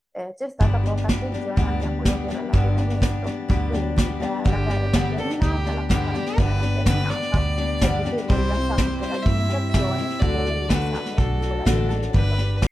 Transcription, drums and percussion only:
0.61 kick, snare
0.86 snare
0.97 snare
1.09 kick, snare, hi-hat pedal
1.34 snare
1.57 kick, snare
1.81 snare
2.05 kick, snare, hi-hat pedal
2.30 snare
2.54 kick, snare
2.78 snare
2.90 snare
3.02 kick, snare, hi-hat pedal
3.26 snare
3.50 kick, snare
3.74 snare
3.98 kick, snare, hi-hat pedal
4.22 snare
4.46 kick, snare
4.70 snare
4.93 kick, snare, hi-hat pedal
5.18 snare
5.30 snare
5.42 kick, snare
5.66 snare
5.90 kick, snare, hi-hat pedal
6.15 snare
6.26 snare
6.38 kick, snare
6.62 snare
6.86 kick, snare, hi-hat pedal
7.10 snare
7.22 snare
7.34 kick, snare
7.58 snare
7.81 kick, snare, hi-hat pedal
8.06 snare
8.18 snare
8.30 kick, snare
8.54 snare
8.78 kick, snare, hi-hat pedal
9.02 snare
9.14 snare
9.26 kick, snare
9.50 snare
9.74 kick, snare, hi-hat pedal
9.98 snare
10.10 snare
10.21 kick, snare
10.46 snare
10.70 kick, snare, hi-hat pedal
10.94 snare
11.06 snare
11.18 kick, snare
11.42 snare
11.66 kick, snare, hi-hat pedal
11.90 snare
12.02 snare
12.14 kick, snare
12.38 snare
12.62 kick, snare, hi-hat pedal

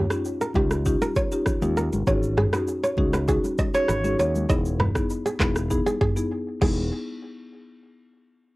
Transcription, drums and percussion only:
0.10 cross-stick, shaker
0.25 shaker
0.41 shaker
0.54 kick, high conga
0.71 cross-stick, shaker
0.86 kick, shaker
1.01 high conga, shaker
1.16 kick, high conga, shaker
1.32 shaker
1.46 kick, cross-stick, low conga, shaker
1.62 high conga, shaker
1.77 shaker
1.93 high conga, shaker
2.07 kick, low conga, shaker
2.23 shaker
2.37 cross-stick, mid tom, high conga
2.53 cross-stick, shaker
2.68 shaker
2.84 shaker
2.97 kick, high conga
3.13 cross-stick, shaker
3.28 kick, shaker
3.44 high conga, shaker
3.58 kick, high conga, shaker
3.74 shaker
3.88 cross-stick, low conga, shaker
4.04 high conga, shaker
4.20 shaker
4.35 high conga, shaker
4.50 kick, low conga, shaker
4.65 shaker
4.80 cross-stick, mid tom, high conga
4.95 kick, cross-stick, shaker
5.10 shaker
5.26 shaker
5.39 kick, clap, high conga, shaker
5.56 cross-stick, shaker
5.71 kick, shaker
5.87 high conga, shaker
6.01 kick, mid tom, high conga
6.17 shaker
6.62 kick, crash, high conga

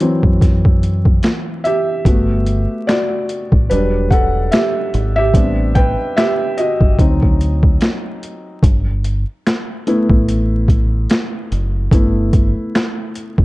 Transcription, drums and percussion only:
0.00 closed hi-hat
0.23 kick
0.41 kick, snare, closed hi-hat
0.65 kick
0.83 closed hi-hat
1.05 kick
1.23 finger snap, snare, closed hi-hat
1.65 closed hi-hat
2.05 kick, closed hi-hat
2.46 closed hi-hat
2.89 finger snap, snare, closed hi-hat
3.29 closed hi-hat
3.52 kick
3.71 closed hi-hat
4.11 kick, closed hi-hat
4.52 finger snap, snare, closed hi-hat
4.94 closed hi-hat
5.34 kick, closed hi-hat
5.75 kick, closed hi-hat
6.17 finger snap, snare, closed hi-hat
6.58 closed hi-hat
6.81 kick
6.99 kick, closed hi-hat
7.22 kick
7.41 closed hi-hat
7.63 kick
7.81 finger snap, snare, closed hi-hat
8.23 closed hi-hat
8.63 kick, closed hi-hat
9.04 closed hi-hat
9.46 finger snap, snare, closed hi-hat
9.87 closed hi-hat
10.10 kick
10.29 closed hi-hat
10.68 kick, closed hi-hat
11.10 finger snap, snare, closed hi-hat
11.52 closed hi-hat
11.91 kick, closed hi-hat
12.33 kick, closed hi-hat
12.75 finger snap, snare, closed hi-hat
13.15 closed hi-hat
13.38 kick

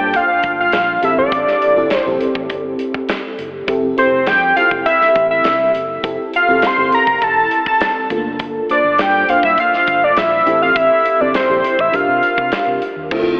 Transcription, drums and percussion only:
0.13 kick, closed hi-hat
0.43 kick, closed hi-hat
0.72 snare, closed hi-hat
1.03 closed hi-hat
1.32 kick, closed hi-hat
1.47 snare
1.62 closed hi-hat
1.90 snare, closed hi-hat
2.21 closed hi-hat
2.35 kick
2.50 kick, closed hi-hat
2.79 closed hi-hat
2.94 kick
3.09 snare, closed hi-hat
3.39 closed hi-hat
3.68 kick, closed hi-hat
3.98 closed hi-hat
4.27 snare, closed hi-hat
4.57 closed hi-hat
4.71 kick
4.86 kick, closed hi-hat
5.01 snare
5.15 kick, closed hi-hat
5.44 snare, closed hi-hat
5.75 closed hi-hat
6.04 kick, closed hi-hat
6.34 closed hi-hat
6.62 snare, closed hi-hat
6.92 closed hi-hat
7.07 kick
7.22 kick, closed hi-hat
7.51 closed hi-hat
7.66 kick
7.81 snare, closed hi-hat
8.10 kick, closed hi-hat
8.39 kick, closed hi-hat
8.69 closed hi-hat
8.99 snare, closed hi-hat
9.29 closed hi-hat
9.43 kick
9.58 kick, closed hi-hat
9.73 snare
9.87 kick, closed hi-hat
10.17 snare, closed hi-hat
10.47 closed hi-hat
10.76 kick, closed hi-hat
11.06 closed hi-hat
11.34 snare, closed hi-hat
11.64 closed hi-hat
11.79 kick
11.94 kick, closed hi-hat
12.23 closed hi-hat
12.38 kick
12.52 snare, closed hi-hat
12.82 closed hi-hat
13.11 kick, crash

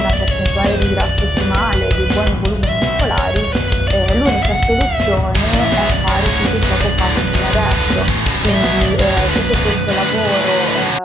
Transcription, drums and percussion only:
0.10 kick, open hi-hat
0.27 kick, open hi-hat
0.46 kick, open hi-hat
0.64 snare, open hi-hat
0.82 kick, open hi-hat
1.00 kick, open hi-hat
1.18 kick, open hi-hat
1.36 snare, open hi-hat
1.55 kick, open hi-hat
1.73 kick, open hi-hat
1.91 kick, open hi-hat
2.09 snare, open hi-hat
2.27 kick, open hi-hat
2.45 kick, open hi-hat
2.63 kick, open hi-hat
2.81 snare, open hi-hat
2.99 kick, open hi-hat
3.18 kick, open hi-hat
3.36 kick, open hi-hat
3.54 snare, open hi-hat
3.72 kick, open hi-hat
3.90 kick, open hi-hat
4.08 kick, open hi-hat
4.27 snare, open hi-hat
4.45 kick, open hi-hat
4.62 kick, open hi-hat
4.81 kick, open hi-hat
5.00 snare
5.17 floor tom
5.35 kick, open hi-hat
5.53 kick, open hi-hat
5.71 snare, open hi-hat
5.90 kick, open hi-hat
6.08 kick, open hi-hat
6.26 kick, open hi-hat
6.44 snare, open hi-hat
6.63 kick, open hi-hat
6.81 kick, open hi-hat
6.98 kick, open hi-hat
7.16 snare, open hi-hat
7.35 kick, open hi-hat
7.53 kick, open hi-hat
7.71 kick, open hi-hat
7.90 snare, open hi-hat
8.08 kick, open hi-hat
8.26 kick, open hi-hat
8.45 kick, open hi-hat
8.63 snare, open hi-hat
8.81 kick, open hi-hat
8.99 kick, open hi-hat
9.17 kick, open hi-hat
9.35 snare, open hi-hat
9.53 kick, open hi-hat

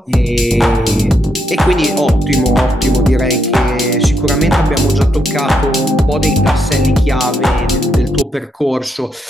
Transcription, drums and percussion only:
0.13 kick, closed hi-hat
0.26 closed hi-hat
0.38 open hi-hat
0.51 closed hi-hat
0.62 kick, clap, closed hi-hat
0.75 closed hi-hat
0.87 open hi-hat
0.99 closed hi-hat
1.11 kick, closed hi-hat
1.24 closed hi-hat
1.35 open hi-hat
1.48 closed hi-hat
1.60 kick, clap, closed hi-hat
1.73 closed hi-hat
1.84 open hi-hat
1.97 closed hi-hat
2.09 kick, closed hi-hat
2.22 closed hi-hat
2.33 open hi-hat
2.46 closed hi-hat
2.57 kick, clap, closed hi-hat
2.70 closed hi-hat
2.82 open hi-hat
2.95 closed hi-hat
3.06 kick, closed hi-hat
3.19 closed hi-hat
3.31 open hi-hat
3.44 closed hi-hat
3.55 kick, clap, closed hi-hat
3.68 closed hi-hat
3.79 open hi-hat
3.92 closed hi-hat
4.04 kick, closed hi-hat
4.17 closed hi-hat
4.28 open hi-hat
4.41 closed hi-hat
4.53 kick, clap, closed hi-hat
4.66 closed hi-hat
4.77 open hi-hat
4.90 closed hi-hat
5.01 kick, closed hi-hat
5.14 closed hi-hat
5.26 open hi-hat
5.39 closed hi-hat
5.50 kick, clap, closed hi-hat
5.63 closed hi-hat
5.74 open hi-hat
5.87 closed hi-hat
5.99 kick, closed hi-hat
6.12 closed hi-hat
6.23 open hi-hat
6.36 closed hi-hat
6.47 kick, clap, closed hi-hat
6.60 closed hi-hat
6.72 open hi-hat
6.85 closed hi-hat
6.96 kick, closed hi-hat
7.09 closed hi-hat
7.21 open hi-hat
7.34 closed hi-hat
7.45 kick, clap, closed hi-hat
7.58 closed hi-hat
7.69 open hi-hat
7.83 closed hi-hat
7.94 kick, closed hi-hat
8.07 closed hi-hat
8.18 open hi-hat

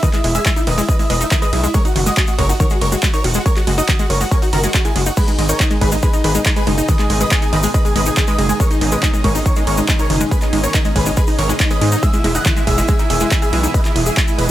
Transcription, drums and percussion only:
0.03 kick, closed hi-hat, shaker
0.13 clap, closed hi-hat, shaker
0.24 open hi-hat, ride
0.35 closed hi-hat, shaker
0.46 kick, clap, closed hi-hat, shaker
0.56 closed hi-hat, shaker
0.67 open hi-hat, ride
0.78 open hi-hat, shaker
0.88 kick, closed hi-hat, shaker
0.99 open hi-hat, shaker
1.10 open hi-hat, ride
1.21 closed hi-hat, shaker
1.31 kick, clap, closed hi-hat, shaker
1.42 closed hi-hat, shaker
1.53 open hi-hat, ride
1.64 closed hi-hat, shaker
1.74 kick, closed hi-hat, shaker
1.85 closed hi-hat, shaker
1.96 open hi-hat, ride
2.06 closed hi-hat, shaker
2.17 kick, clap, closed hi-hat, shaker
2.27 closed hi-hat, shaker
2.39 kick, open hi-hat, ride
2.49 open hi-hat, shaker
2.60 kick, closed hi-hat, shaker
2.70 closed hi-hat, shaker
2.81 open hi-hat, ride
2.92 closed hi-hat, shaker
3.02 kick, clap, closed hi-hat, shaker
3.14 closed hi-hat, shaker
3.24 open hi-hat, ride
3.34 closed hi-hat, shaker
3.46 kick, closed hi-hat, shaker
3.56 clap, closed hi-hat, shaker
3.67 open hi-hat, ride
3.78 closed hi-hat, shaker
3.89 kick, clap, closed hi-hat, shaker
3.99 closed hi-hat, shaker
4.10 open hi-hat, ride
4.21 open hi-hat, shaker
4.31 kick, closed hi-hat, shaker
4.42 open hi-hat, shaker
4.53 open hi-hat, ride
4.63 closed hi-hat, shaker
4.74 kick, clap, closed hi-hat, shaker
4.85 closed hi-hat, shaker
4.96 open hi-hat, ride
5.06 closed hi-hat, shaker
5.17 kick, closed hi-hat, crash, shaker
5.28 closed hi-hat, shaker
5.39 open hi-hat, ride
5.49 closed hi-hat, shaker
5.60 kick, clap, closed hi-hat, shaker
5.71 closed hi-hat, shaker
5.81 kick, open hi-hat, ride
5.92 open hi-hat, shaker
6.03 kick, closed hi-hat, shaker
6.13 closed hi-hat, shaker
6.24 open hi-hat, ride
6.35 closed hi-hat, shaker
6.45 kick, clap, closed hi-hat, shaker
6.56 closed hi-hat, shaker
6.67 open hi-hat, ride
6.78 closed hi-hat, shaker
6.88 kick, closed hi-hat, shaker
6.99 clap, closed hi-hat, shaker
7.10 open hi-hat, ride
7.20 closed hi-hat, shaker
7.31 kick, clap, closed hi-hat, shaker
7.42 closed hi-hat, shaker
7.53 open hi-hat, ride
7.63 open hi-hat, shaker
7.74 kick, closed hi-hat, shaker
7.85 open hi-hat, shaker
7.96 open hi-hat, ride
8.06 closed hi-hat, shaker
8.17 kick, clap, closed hi-hat, shaker
8.27 closed hi-hat, shaker
8.39 open hi-hat, ride
8.49 closed hi-hat, shaker
8.60 kick, closed hi-hat, shaker
8.71 closed hi-hat, shaker
8.81 open hi-hat, ride
8.92 closed hi-hat, shaker
9.03 kick, clap, closed hi-hat, shaker
9.13 closed hi-hat, shaker
9.24 kick, open hi-hat, ride
9.35 open hi-hat, shaker
9.46 kick, closed hi-hat, shaker
9.56 closed hi-hat, shaker
9.67 open hi-hat, ride
9.77 closed hi-hat, shaker
9.89 kick, clap, closed hi-hat, shaker
9.99 closed hi-hat, shaker
10.10 open hi-hat, ride
10.21 closed hi-hat, shaker
10.31 kick, closed hi-hat, shaker
10.41 clap, closed hi-hat, shaker
10.53 open hi-hat, ride
10.64 closed hi-hat, shaker
10.74 kick, clap, closed hi-hat, shaker
10.85 closed hi-hat, shaker
10.96 kick, open hi-hat, ride
11.06 open hi-hat, shaker
11.17 kick, closed hi-hat, shaker
11.27 open hi-hat, shaker
11.39 open hi-hat, ride
11.49 closed hi-hat, shaker
11.59 kick, clap, closed hi-hat, shaker
11.71 closed hi-hat, shaker
11.81 open hi-hat, ride
11.92 closed hi-hat, shaker
12.03 kick, closed hi-hat, shaker
12.13 closed hi-hat, shaker
12.24 open hi-hat, ride
12.35 closed hi-hat, shaker
12.45 kick, clap, closed hi-hat, shaker
12.56 closed hi-hat, shaker
12.67 kick, open hi-hat, ride
12.78 open hi-hat, shaker
12.88 kick, closed hi-hat, shaker
12.99 closed hi-hat, shaker
13.10 open hi-hat, ride
13.20 closed hi-hat, shaker
13.31 kick, clap, closed hi-hat, shaker
13.42 closed hi-hat, shaker
13.53 open hi-hat, ride
13.64 closed hi-hat, shaker
13.74 kick, closed hi-hat, shaker
13.85 clap, closed hi-hat, shaker
13.96 open hi-hat, ride
14.06 closed hi-hat, shaker
14.17 kick, clap, closed hi-hat, shaker
14.28 closed hi-hat, shaker
14.39 open hi-hat, ride

